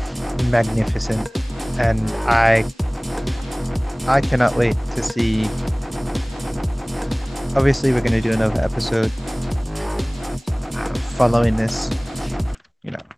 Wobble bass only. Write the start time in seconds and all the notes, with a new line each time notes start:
Already playing: F1
0.16 F1
0.39 F1
0.78 F1
1.50 F1
1.83 F1
1.97 G#1
2.45 F1
2.79 F1
3.03 F1
3.42 F1
3.76 F1
3.99 F1
4.24 F1
4.61 F1
5.34 F1
5.68 F1
5.91 F1
6.29 F1
6.54 F1
6.64 F1
6.88 F1
7.26 F1
7.60 F1
7.84 F1
8.07 F1
8.46 F1
9.18 F1
9.51 F1
9.66 G#1
10.14 F1
10.47 F1
10.72 F1
11.10 F1
11.44 F1
11.68 F1
11.92 F1
12.30 F1